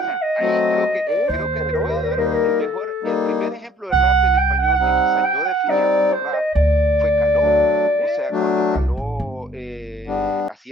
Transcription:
0.00 clarinet F#5
0.22 clarinet D#5
0.40 accordion F#3 A3 C4
1.08 clarinet D5
1.28 upright bass D#2, clarinet C5
1.73 clarinet A#4
1.81 clarinet C5
1.90 clarinet A#4
1.97 clarinet C5
2.04 clarinet A#4
2.12 clarinet C5
2.16 accordion G3 A#3 D#4, clarinet A#4
2.26 clarinet C5
2.34 clarinet A#4
2.61 clarinet A4
3.03 accordion G3 A#3 D#4
3.92 upright bass C2, clarinet F#5
4.38 clarinet G5
4.59 clarinet F#5
4.79 accordion G3 C4 D#4
5.25 clarinet G5
5.46 clarinet F#5
5.68 accordion G3 C4 D#4, clarinet D5
6.13 clarinet C5
6.34 clarinet D#5
6.55 upright bass D2, clarinet D5
7.41 accordion F#3 A3 D4
8.31 accordion F#3 A3 D4
8.75 upright bass C2
8.97 upright bass A1
9.20 upright bass G1
10.07 accordion G3 B3 D4

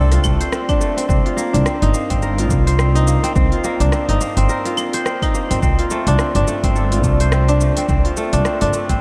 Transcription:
Already playing: upright bass C2, kora A3 C4 D4 F4 A4, singing bowl G4
0.12 kora F4, cross-stick, open hi-hat, shaker
0.24 upright bass C2, kora A3, kick, claves, shaker
0.41 kora C5, open hi-hat, shaker
0.52 kora C4, cross-stick, shaker
0.69 kora D4, kick, open hi-hat, claves, shaker
0.81 kora A3, shaker
0.97 kora C4, open hi-hat, shaker
1.09 upright bass C2, kora C4, kick, shaker
1.25 kora F4, open hi-hat
1.37 kora A#3, shaker
1.53 upright bass C2, kora D4, open hi-hat, shaker
1.65 kora C4, cross-stick, shaker
1.82 upright bass G1, kora D#4, open hi-hat
1.94 kora A#3, shaker
2.10 upright bass G1, kora C4, kick, open hi-hat, shaker
2.22 kora A#4, shaker
2.38 kora F4, open hi-hat, shaker
2.50 upright bass C2, kora A#3, kick, shaker
2.67 kora C5, open hi-hat, shaker
2.79 kora C4, cross-stick, shaker
2.95 kora D#4, open hi-hat, shaker
3.07 kora A#3, shaker
3.23 kora C4, open hi-hat, shaker
3.35 upright bass C2, kora C4, kick, shaker
3.52 kora F4, open hi-hat
3.64 kora A#3, shaker
3.80 upright bass C2, kora D4, open hi-hat, shaker
3.92 kora C4, cross-stick, shaker
4.09 upright bass G1, kora D#4, open hi-hat
4.21 kora A#3, shaker
4.37 upright bass G1, kora C4, open hi-hat, shaker
4.49 kora A#4, shaker
4.65 kora F4, cross-stick, open hi-hat, shaker
4.77 kora A#3, claves, shaker
4.93 kora C5, open hi-hat, shaker
5.06 kora C4, cross-stick, shaker
5.22 kora D#4, kick, open hi-hat, claves, shaker
5.34 kora A#3, shaker
5.51 upright bass G1, kora C4, open hi-hat, shaker
5.62 upright bass C2, kora C4, kick, shaker
5.79 kora F4, open hi-hat
5.91 kora A3, shaker
6.07 upright bass C2, kora D4, open hi-hat, shaker
6.19 kora C4, cross-stick, shaker
6.35 upright bass G1, kora D4, open hi-hat
6.47 kora A3, shaker
6.64 upright bass G1, kora C4, kick, open hi-hat, shaker
6.75 kora A4, shaker
6.92 kora F4, open hi-hat, shaker
7.04 upright bass C2, kora A3, kick, shaker
7.20 kora C5, open hi-hat, shaker
7.32 kora C4, cross-stick, shaker
7.48 kora D4, open hi-hat, shaker
7.61 kora A3, shaker
7.77 kora C4, open hi-hat, shaker
7.89 upright bass C2, kora C4, kick, shaker
8.05 kora F4, open hi-hat
8.17 kora A3, shaker
8.33 upright bass C2, kora D4, open hi-hat, shaker
8.45 kora C4, cross-stick, shaker
8.61 upright bass G1, kora D4, open hi-hat, shaker
8.73 kora A3, shaker
8.89 upright bass G1, kora C4, kick, open hi-hat, shaker

